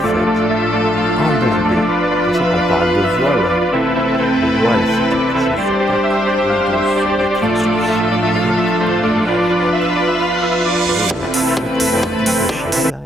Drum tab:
HH |--------|--------|--------|--------|
BD |--------|--------|--------|--------|

HH |--------|--------|-o-o-o-o|
BD |--------|--------|o-o-o-o-|